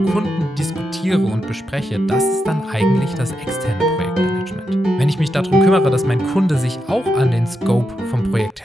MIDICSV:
0, 0, Header, 1, 2, 480
1, 0, Start_track
1, 0, Tempo, 681818
1, 57, Time_signature, 3, 2, 24, 8
1, 4857, Tempo, 717703
1, 5337, Tempo, 785340
1, 5879, End_track
2, 0, Start_track
2, 0, Title_t, "Nylon-string guitar"
2, 0, Program_c, 0, 24
2, 47, Note_on_c, 0, 53, 61
2, 50, Note_on_c, 0, 69, 74
2, 168, Note_off_c, 0, 53, 0
2, 173, Note_on_c, 0, 52, 58
2, 284, Note_off_c, 0, 52, 0
2, 287, Note_on_c, 0, 50, 57
2, 408, Note_off_c, 0, 50, 0
2, 415, Note_on_c, 0, 52, 61
2, 516, Note_off_c, 0, 69, 0
2, 529, Note_off_c, 0, 52, 0
2, 532, Note_on_c, 0, 53, 52
2, 532, Note_on_c, 0, 64, 73
2, 706, Note_off_c, 0, 53, 0
2, 769, Note_on_c, 0, 55, 56
2, 886, Note_off_c, 0, 55, 0
2, 897, Note_on_c, 0, 57, 61
2, 990, Note_off_c, 0, 64, 0
2, 1000, Note_off_c, 0, 57, 0
2, 1003, Note_on_c, 0, 58, 64
2, 1005, Note_on_c, 0, 62, 64
2, 1179, Note_off_c, 0, 58, 0
2, 1251, Note_on_c, 0, 57, 61
2, 1364, Note_off_c, 0, 57, 0
2, 1367, Note_on_c, 0, 55, 61
2, 1467, Note_off_c, 0, 62, 0
2, 1482, Note_off_c, 0, 55, 0
2, 1487, Note_on_c, 0, 67, 75
2, 1489, Note_on_c, 0, 58, 62
2, 1662, Note_off_c, 0, 58, 0
2, 1717, Note_off_c, 0, 67, 0
2, 1726, Note_on_c, 0, 69, 76
2, 1730, Note_on_c, 0, 57, 59
2, 1901, Note_off_c, 0, 57, 0
2, 1956, Note_off_c, 0, 69, 0
2, 1971, Note_on_c, 0, 55, 53
2, 1972, Note_on_c, 0, 70, 72
2, 2082, Note_off_c, 0, 55, 0
2, 2086, Note_on_c, 0, 53, 62
2, 2199, Note_off_c, 0, 53, 0
2, 2203, Note_on_c, 0, 52, 52
2, 2318, Note_off_c, 0, 52, 0
2, 2318, Note_on_c, 0, 50, 62
2, 2428, Note_off_c, 0, 70, 0
2, 2436, Note_off_c, 0, 50, 0
2, 2441, Note_on_c, 0, 48, 61
2, 2444, Note_on_c, 0, 72, 82
2, 2558, Note_off_c, 0, 48, 0
2, 2564, Note_on_c, 0, 50, 56
2, 2674, Note_off_c, 0, 72, 0
2, 2676, Note_on_c, 0, 70, 76
2, 2680, Note_off_c, 0, 50, 0
2, 2680, Note_on_c, 0, 52, 57
2, 2799, Note_off_c, 0, 52, 0
2, 2804, Note_on_c, 0, 53, 59
2, 2915, Note_off_c, 0, 70, 0
2, 2922, Note_off_c, 0, 53, 0
2, 2929, Note_on_c, 0, 54, 60
2, 2931, Note_on_c, 0, 72, 83
2, 3105, Note_off_c, 0, 54, 0
2, 3174, Note_on_c, 0, 57, 56
2, 3288, Note_off_c, 0, 57, 0
2, 3291, Note_on_c, 0, 55, 59
2, 3392, Note_off_c, 0, 72, 0
2, 3405, Note_off_c, 0, 55, 0
2, 3409, Note_on_c, 0, 54, 51
2, 3413, Note_on_c, 0, 69, 72
2, 3582, Note_off_c, 0, 54, 0
2, 3644, Note_on_c, 0, 52, 51
2, 3761, Note_off_c, 0, 52, 0
2, 3764, Note_on_c, 0, 54, 54
2, 3870, Note_off_c, 0, 69, 0
2, 3881, Note_off_c, 0, 54, 0
2, 3888, Note_on_c, 0, 55, 60
2, 3889, Note_on_c, 0, 67, 72
2, 4004, Note_off_c, 0, 55, 0
2, 4011, Note_on_c, 0, 53, 50
2, 4126, Note_off_c, 0, 53, 0
2, 4133, Note_on_c, 0, 52, 57
2, 4248, Note_off_c, 0, 52, 0
2, 4251, Note_on_c, 0, 50, 57
2, 4352, Note_off_c, 0, 50, 0
2, 4352, Note_off_c, 0, 67, 0
2, 4360, Note_on_c, 0, 50, 54
2, 4360, Note_on_c, 0, 62, 63
2, 4537, Note_off_c, 0, 50, 0
2, 4596, Note_off_c, 0, 62, 0
2, 4601, Note_on_c, 0, 48, 53
2, 4602, Note_on_c, 0, 64, 61
2, 4780, Note_off_c, 0, 48, 0
2, 4839, Note_off_c, 0, 64, 0
2, 4847, Note_on_c, 0, 50, 47
2, 4847, Note_on_c, 0, 65, 60
2, 4963, Note_on_c, 0, 67, 59
2, 4968, Note_off_c, 0, 65, 0
2, 5021, Note_off_c, 0, 50, 0
2, 5085, Note_on_c, 0, 65, 55
2, 5086, Note_on_c, 0, 53, 47
2, 5087, Note_off_c, 0, 67, 0
2, 5264, Note_off_c, 0, 53, 0
2, 5322, Note_off_c, 0, 65, 0
2, 5331, Note_on_c, 0, 55, 50
2, 5334, Note_on_c, 0, 64, 63
2, 5444, Note_off_c, 0, 55, 0
2, 5449, Note_on_c, 0, 57, 44
2, 5560, Note_off_c, 0, 64, 0
2, 5560, Note_on_c, 0, 62, 58
2, 5563, Note_off_c, 0, 57, 0
2, 5565, Note_on_c, 0, 58, 48
2, 5682, Note_off_c, 0, 58, 0
2, 5684, Note_on_c, 0, 55, 50
2, 5799, Note_off_c, 0, 62, 0
2, 5804, Note_off_c, 0, 55, 0
2, 5810, Note_on_c, 0, 69, 57
2, 5816, Note_on_c, 0, 57, 49
2, 5879, Note_off_c, 0, 57, 0
2, 5879, Note_off_c, 0, 69, 0
2, 5879, End_track
0, 0, End_of_file